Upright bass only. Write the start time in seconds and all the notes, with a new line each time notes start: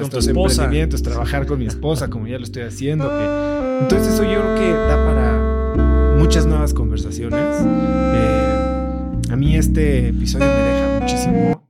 0.21 C2
2.06 G1
3.60 muted upright bass stroke
3.91 F1
4.83 C2
5.74 C2
6.99 E2
7.30 C#2
7.60 C2
9.13 A#1
9.45 B1
11.29 A#1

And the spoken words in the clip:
nuestros tu esposa. emprendimientos, trabajar con mi esposa, como ya lo estoy haciendo. Que entonces eso yo creo que da para muchas nuevas conversaciones. Eh, a mí este episodio me deja muchísimo